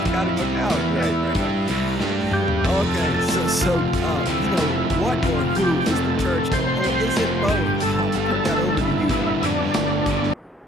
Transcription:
<<
  \new Staff \with { instrumentName = "Tonewheel organ" } { \time 4/4 \key f \lydian \tempo 4 = 93 e'2. r8 g'8 | a'8. a'8. f'4 e'4. | f'8 g'8 a'4 c''4. g'8 | a'8. a'8. e'4 d'4. | }
  \new Staff \with { instrumentName = "Distorted electric guitar" } { \clef bass \time 4/4 \key f \lydian <f c' f'>8 <c g c'>8 <e b e'>4 <g d' g'>8 <c g c'>8 <g d' g'>4 | f,8 f8 c8 f8 a8 c'8 f8 c8 | f,8 f8 c8 f8 a8 c'8 f8 g,8 | g,8 g8 d8 g8 b8 d'8 g8 d8 | }
  \new Staff \with { instrumentName = "Overdriven electric guitar" } { \clef bass \time 4/4 \key f \lydian <f c' f'>8 <c g c'>8 <e b e'>4 <g d' g'>8 <c g c'>8 <g d' g'>4 | <f, c f>2~ <f, c f>8 <f, c f>8 <f, c f>4 | <f, c f>2~ <f, c f>8 <f, c f>8 <f, c f>8 <g, d g>8~ | <g, d g>2 <g, d g>8 <g, d g>4 <g, d g>8 | }
  \new Staff \with { instrumentName = "Picked electric bass" } { \clef bass \time 4/4 \key f \lydian f,8 c,8 e,4 g,8 c,8 g,4 | f,,8 f,,8 f,,8 f,,8 f,,8 d,8 f,,8 f,,8 | f,,8 f,,8 f,,4 f,,8 c,8 f,,8 g,,8 | g,,8 g,,8 g,,8 g,,8 g,,8 f,8 g,,8 g,,8 | }
  \new DrumStaff \with { instrumentName = "Drums" } \drummode { \time 4/4 <hh bd>8 hh8 <hh sn tamb>8 hh8 <hh bd>8 hh8 sn8 toml16 tomfh16 | <cymc bd>8 hh8 <hh sn tamb>8 <hh bd>8 <hh bd>8 hh8 <hh sn tamb>8 <hh bd>8 | <hh bd>8 hh8 <hh sn tamb>8 <hh bd>8 <hh bd>8 hh8 <hh sn tamb>8 <hh bd>8 | hh8 hh8 <hh sn tamb>8 <hh bd>8 <hh bd>8 hh8 <hh sn tamb>8 <hh bd>16 sn16 | }
>>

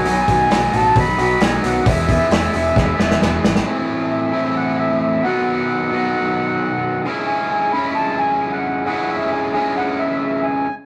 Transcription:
<<
  \new Staff \with { instrumentName = "Accordion" } { \time 4/4 \key cis \minor \tempo 4 = 133 gis''4. a''8 b''8 b''8 gis''8 fis''8 | e''2. r4 | r4 e''4 fis''8 e''8 e''8 fis''8~ | fis''2.~ fis''8 r8 |
gis''8 gis''8 b''8 a''8 gis''8. fis''8. fis''8 | e''8 gis''8 gis''8 fis''8 e''4 gis''8. r16 | }
  \new Staff \with { instrumentName = "Clean electric guitar" } { \time 4/4 \key cis \minor <fis b dis' fis'>8 <fis b dis' fis'>8 r8 <fis b dis' fis'>8 r8 <fis b dis' fis'>8 r8 <fis b dis' fis'>8 | r8 <e b dis' gis'>8 r8 <e b dis' gis'>8 r8 <e b dis' gis'>8 r8 <e b dis' gis'>8 | <a, e c' e' a'>4. <a, e c' e' a'>2 <b, fis b dis' fis'>8~ | <b, fis b dis' fis'>4 <b, fis b dis' fis'>2~ <b, fis b dis' fis'>8 <cis e gis cis' e'>8~ |
<cis e gis cis' e'>4 <cis e gis cis' e'>2~ <cis e gis cis' e'>8 <cis e gis cis' e'>8~ | <cis e gis cis' e'>4 <cis e gis cis' e'>2~ <cis e gis cis' e'>8 r8 | }
  \new Staff \with { instrumentName = "Overdriven electric guitar" } { \time 4/4 \key cis \minor <b, dis fis b dis'>8 <fis b dis'>8 <b, dis fis b dis'>8 <fis b dis'>4 <fis b dis'>8 <dis fis b dis'>4 | <e gis b e'>8 <gis b e'>8 <e gis b e'>8 <gis b e'>4 <gis b e'>8 <e gis b e'>4 | <a, e a c' e'>4. <a, e a c' e'>2 <b, dis fis b dis'>8~ | <b, dis fis b dis'>4 <b, dis fis b dis'>2~ <b, dis fis b dis'>8 <cis gis cis' e'>8~ |
<cis gis cis' e'>4 <cis gis cis' e'>2~ <cis gis cis' e'>8 <cis gis cis' e'>8~ | <cis gis cis' e'>4 <cis gis cis' e'>2~ <cis gis cis' e'>8 r8 | }
  \new Staff \with { instrumentName = "Picked electric bass" } { \clef bass \time 4/4 \key cis \minor b,,8 b,,8 b,,8 a,,8 b,,8 b,,8 b,,8 b,,8 | e,,4 e,,8 e,,8 e,,8 e,,8 e,,8 gis,,8 | r1 | r1 |
r1 | r1 | }
  \new DrumStaff \with { instrumentName = "Drums" } \drummode { \time 4/4 hho8 <hho bd>8 <hho sn>8 hho8 <hho bd>8 hho8 <hho sn>8 <hho sn>8 | <hho bd>8 <hho bd>8 <hho sn>8 hho8 <bd sn>8 sn16 sn16 sn8 sn16 sn16 | r4 r4 r4 r4 | r4 r4 r4 r4 |
r4 r4 r4 r4 | r4 r4 r4 r4 | }
>>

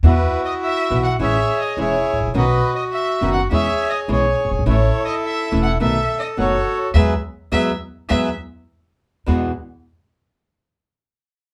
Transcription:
<<
  \new Staff \with { instrumentName = "Violin" } { \time 4/4 \key e \major \tempo 4 = 104 \tuplet 3/2 { b'4 dis''8 e''4 fis''8 e''4 dis''8 } cis''8. r16 | \tuplet 3/2 { b'4 dis''8 e''4 fis''8 e''4 dis''8 } cis''8. r16 | \tuplet 3/2 { cis''4 dis''8 e''4 fis''8 e''4 dis''8 } cis''8. r16 | e''8 r8 e''8 r8 e''8 r4. |
r1 | }
  \new Staff \with { instrumentName = "Bandoneon" } { \time 4/4 \key e \major << { \tuplet 3/2 { b'4 dis''8 e''4 fis''8 e''4 dis''8 } cis''8. r16 | \tuplet 3/2 { b'4 dis''8 e''4 fis''8 e''4 dis''8 } cis''8. r16 | \tuplet 3/2 { cis''4 dis''8 e''4 fis''8 e''4 dis''8 } cis''8. r16 | <gis' b' e''>8 r8 <gis' b' e''>8 r8 <gis' b' e''>8 r4. |
r1 | } \\ { <e' fis'>2 <gis' cis''>4 <e' gis'>4 | <fis' dis''>2 <gis' cis''>4 gis'4 | <e' a'>2 a'4 <fis' a'>4 | r1 |
r1 | } >> }
  \new Staff \with { instrumentName = "Nylon-string guitar" } { \time 4/4 \key e \major <b, e b e' fis'>8 r4 <b, e b e' fis'>8 <e gis cis' e'>8 r8 <e gis cis' e'>8 r8 | <b, dis cis' fis'>8 r4 <b, dis cis' fis'>8 <b, e gis cis' e'>8 r8 <b, e gis cis' e'>8 r8 | <e a cis' e'>8 r4 <e a cis' e'>8 <b, dis a b fis'>8 r8 <b, dis a b fis'>8 r8 | <fis gis b>8 r8 <fis gis b>8 r8 <fis gis b>8 r4. |
<e, b, e gis b fis'>8 r2. r8 | }
  \new Staff \with { instrumentName = "Upright bass" } { \clef bass \time 4/4 \key e \major e,16. r4 r32 b,,16. r32 a,,16. r8 r32 e,,16. r16 gis,,32 a,,32 ais,,32 | b,,16. r4 r32 fis,,16. r32 e,16. r8 r32 b,,16. r16 fis,,32 g,,32 gis,,32 | a,,16. r4 r32 e,,16. r32 b,,16. r8 r32 fis,,16. r8 r32 | e,16. r8 r32 e,16. r8 r32 e,16. r4. r32 |
e,8 r2. r8 | }
>>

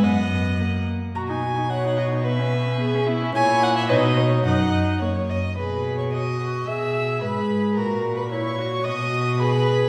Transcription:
<<
  \new Staff \with { instrumentName = "Violin" } { \time 2/4 \key b \major \tempo 4 = 109 fis''4. r8 | ais''16 gis''8. fis''8 dis''8 | e''4. r8 | gis''8 fis''16 e''16 dis''4 |
fis''4 r4 | b''8. cis'''16 dis'''4 | e'''4 b''4 | ais''8. b''16 cis'''4 |
dis'''4 b''4 | }
  \new Staff \with { instrumentName = "Violin" } { \time 2/4 \key b \major dis''4. r8 | r4 cis''4 | b'4 gis'8 e'8 | cis''4 b'8 cis''8 |
dis''4 cis''8 dis''8 | b'8. cis''16 dis''4 | e''4 b'4 | ais'8. b'16 cis''4 |
dis''4 b'4 | }
  \new Staff \with { instrumentName = "Viola" } { \time 2/4 \key b \major b4 ais8. r16 | fis'16 dis'16 fis'16 dis'16 fis'16 dis'16 fis'16 dis'16 | b16 cis'16 b16 cis'16 b16 cis'16 b16 cis'16 | e'4 dis'4 |
dis'4 ais8. r16 | gis'4 fis'8 fis'8 | gis'4 gis'4 | fis'4 e'8 fis'8 |
fis'4 gis'4 | }
  \new Staff \with { instrumentName = "Cello" } { \clef bass \time 2/4 \key b \major fis,4. r8 | b,2~ | b,2 | ais,4 b,4 |
fis,4 fis,8 r8 | b,2 | b,4 gis,4 | ais,2 |
b,2 | }
>>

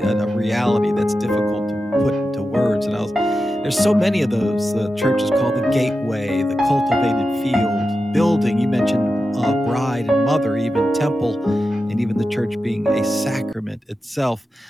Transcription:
\new Staff \with { instrumentName = "Grand piano" } { \time 3/4 \key des \major \tempo 4 = 95 << { c''4 aes'8 aes'8 c''4 | des''4 ees''4 f''4 | ees''2 c''8 des''8 | ees''4. aes''8 f''4 |
f''2 ees''8 r8 | f''4 des''4 bes'4 | aes'2 des''4 | } \\ { aes,4 aes4 <ees' aes'>4 | des4 aes4 <ees' f'>4 | aes,4 aes4 <c' ees'>4 | des4 des'4 <des' f'>4 |
aes,4 aes4 <c' ees'>4 | des4 des'4 <des' ees'>4 | aes,4 aes4 <c' ees'>4 | } >> }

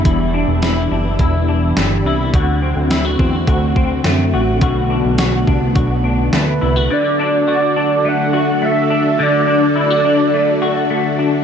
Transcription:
<<
  \new Staff \with { instrumentName = "Soft synth lead" } { \time 4/4 \key d \mixolydian \tempo 4 = 105 r1 | r1 | r2. b'4 | d''4 d''4 fis''4 e''4 |
d''4 d''2~ d''8 r8 | }
  \new Staff \with { instrumentName = "Clean electric guitar" } { \time 4/4 \key d \mixolydian <e, g d' e'>8 d'8 e'8 d'8 e'8 d'8 g8 e'8 | <d fis'>8 c'8 e'16 fis'16 c'8 fis'8 c'8 a8 fis'8 | <b, fis'>8 d'8 fis'8 d'8 fis'8 d'8 a8 e'16 fis'16 | d8 d'8 fis'8 d'8 a8 fis'8 a8 d'8 |
d8 d'8 e'16 fis'16 d'8 a8 fis'8 a8 d'8 | }
  \new Staff \with { instrumentName = "String machine" } { \time 4/4 \key d \mixolydian << { <b d' g'>1 | <c' fis'>1 | b1 | <fis' a'>1~ |
<fis' a'>1 | } \\ { e1 | <d a>1~ | <d a>1 | <d d'>1~ |
<d d'>1 | } >> }
  \new Staff \with { instrumentName = "Analog synth bass" } { \clef bass \time 4/4 \key d \mixolydian e,,8. e,,8. fis,,8 e,,4 g,,8 c,8 | d,8. d,8. e,8 d,4 fis,8 a,,8 | b,,8. b,,8. c,8 b,,4 d,8 c,8 | r1 |
r1 | }
  \new DrumStaff \with { instrumentName = "Drums" } \drummode { \time 4/4 <hh bd>4 <hh sn>4 <hh bd>4 <hh sn>4 | <hh bd>4 <hh sn>8 bd8 <hh bd>8 bd8 <hh sn>4 | <hh bd>4 <hh sn>8 bd8 <hh bd>4 <hh sn>4 | r4 r4 r4 r4 |
r4 r4 r4 r4 | }
>>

